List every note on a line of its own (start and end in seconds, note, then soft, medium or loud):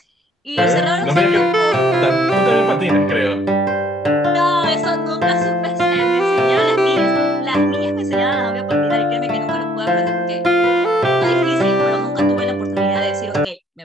0.58 1.79 F3 medium
0.58 0.77 C5 medium
0.77 1.41 C5 medium
1.16 2.00 F4 medium
1.16 1.52 F4 medium
1.35 2.58 B4 medium
1.54 1.74 A4 medium
1.72 2.95 C3 medium
1.72 1.93 G4 medium
1.92 3.50 E4 medium
1.92 2.11 F4 medium
2.10 2.31 E4 medium
2.29 2.95 G3 medium
2.29 2.74 G4 medium
2.51 4.19 D4 medium
2.89 4.11 G2 medium
2.89 3.08 D5 medium
3.09 4.20 D5 medium
3.47 4.11 G3 medium
3.67 4.86 C5 medium
4.05 5.27 D3 medium
4.24 4.89 F4 medium
4.63 6.63 A3 medium
4.83 5.86 E4 medium
5.21 6.43 F3 medium
5.21 5.41 C5 medium
5.41 6.05 C5 medium
5.80 6.63 F4 medium
5.80 6.21 F4 medium
5.99 7.22 B4 medium
6.19 6.59 G4 medium
6.38 7.59 C3 medium
6.57 8.14 E4 medium
6.57 6.77 A4 medium
6.77 6.99 G4 medium
6.96 7.59 G3 medium
6.96 7.40 E4 medium
7.15 8.83 D4 medium
7.54 8.75 G2 medium
7.54 7.74 D5 medium
7.74 8.85 D5 medium
8.13 8.75 G3 medium
8.32 9.51 C5 medium
8.71 9.92 D3 medium
8.90 9.55 F4 medium
9.29 11.29 A3 medium
9.49 10.51 E4 medium
9.87 11.08 F3 medium
9.87 10.06 C5 medium
10.07 10.70 C5 medium
10.45 11.28 F4 medium
10.45 10.87 F4 medium
10.64 11.87 B4 medium
10.85 11.04 A4 medium
11.02 12.24 C3 medium
11.02 11.25 G4 medium
11.22 12.78 E4 medium
11.22 11.45 F4 medium
11.43 11.64 E4 medium
11.60 12.24 G3 medium
11.60 12.05 G4 medium
11.80 13.45 D4 medium
12.18 13.41 G2 medium
12.18 12.38 D5 medium
12.38 13.45 D5 medium
12.77 13.41 G3 medium
12.95 13.45 C5 medium
13.35 13.45 D3 medium